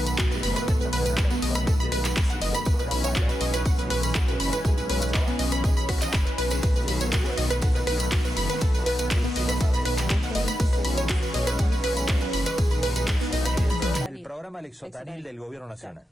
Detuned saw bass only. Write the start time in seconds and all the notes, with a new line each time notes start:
Already playing: B1
0.18 B1
0.43 F#1
0.68 B1
0.93 B1
1.06 B1
1.18 B1
1.42 B1
1.55 B1
1.67 B1
1.92 B1
2.17 B1
2.42 F#1
2.66 B1
2.91 B1
3.04 B1
3.16 B1
3.41 B1
3.54 B1
3.66 B1
3.90 B1
4.15 B1
4.40 F#1
4.65 B1
4.90 B1
5.03 B1
5.14 B1
5.39 B1
5.52 B1
5.64 B1
5.89 B1
6.14 F#1
6.38 B1
6.63 B1
6.88 B1
7.01 B1
7.13 B1
7.38 B1
7.51 B1
7.62 B1
7.87 B1
8.12 B1
8.37 F#1
8.61 B1
8.86 B1
8.99 B1
9.11 B1
9.36 B1
9.49 B1
9.61 B1
9.85 B1
10.10 B1
10.35 F#1
10.60 B1
10.85 B1
10.98 B1
11.09 B1
11.34 B1
11.47 B1
11.59 B1
11.84 B1
12.09 B1
12.33 F#1
12.58 B1
12.83 B1
12.96 B1
13.08 B1
13.33 B1
13.46 B1
13.57 B1
13.82 B1